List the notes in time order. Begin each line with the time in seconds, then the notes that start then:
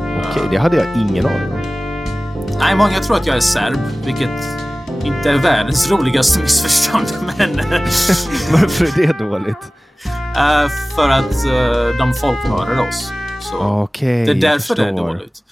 Already playing: G1 D3 F3 A3 D4 F4 G4 C5
0.23 ride
0.37 hi-hat pedal
0.66 F3 A4
0.80 ride
1.07 C3 F3 B3 E4 G4, ride
1.20 G1 D3 G4, ride
1.49 D3 F4
1.64 ride
2.05 G#1, hi-hat pedal, ride
2.35 D3 G3 C4 F4 A4
2.48 G1 D3 F4, ride
2.90 hi-hat pedal, ride
3.09 E3 G#4
3.18 F3 A4, ride
3.32 ride
3.60 D3 G3 C4 F4 A4, muted upright bass stroke
3.74 A1 D3 G4, ride
3.88 snare
4.02 D3 F4, snare
4.16 hi-hat pedal, ride
4.45 ride
4.58 hi-hat pedal, ride
4.87 C3 F3 B3 G4 E5, muted upright bass stroke, ride
5.00 G1 D3 F4, ride
5.43 hi-hat pedal, ride
5.71 F3 A4, kick, ride
6.13 D3 G3 C4 F4 A4
6.27 D2 D3 G4, ride
6.56 D3 F4, snare
6.70 hi-hat pedal, ride
6.84 snare
6.98 E3 A3 D4 G4 B4, snare, ride
7.12 hi-hat pedal, ride
7.27 snare
7.39 D3 G3 C4 F4 B4, muted upright bass stroke, snare, ride
7.54 G1 F3 A4, ride
7.96 hi-hat pedal, ride
8.25 E3 G4, snare, ride
8.38 E1 D3 F4, ride
8.66 D3 G3 C4 F4 A4
8.80 G4, kick, crash
9.31 A4
9.44 G4
9.54 F4
9.59 G4
10.05 A#1 F4, ride
10.34 ride
10.48 G4, hi-hat pedal
10.77 ride
10.90 G#4, ride
11.04 C2
11.17 G#1 D#3 G#3 D4 G4 C5, snare, ride
11.31 A#1 A#4, ride
11.74 C5, ride
12.16 G#4, hi-hat pedal, ride
12.44 G#1 D3 G3 C4 F4 A#4, snare
12.57 A#1 F4, ride
13.00 G4, hi-hat pedal, ride
13.28 ride
13.41 G#4, ride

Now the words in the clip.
Okej, Eh, det hade jag ingen aning om. Nej, många tror att jag är serb, vilket inte är världens roligaste missförstånd. Men eh, Varför är det dåligt? Eh, för att uh, de folkmördade oss. Så Okej, det är därför det är dåligt.